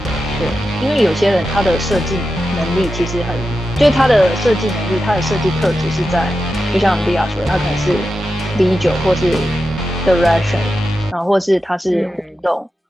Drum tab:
CC |x-x-x-x-|x-x-x-x-|x-x-x-x-|
SD |----o---|----o---|----o---|
BD |oo------|o-------|o-------|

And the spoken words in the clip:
对，因为有些人他的设计能力其实很，就是他的设计能力，他的设计特质是在，就像莉亚说的，他可能是 V 九或是 direction，然后或是他是嗯互动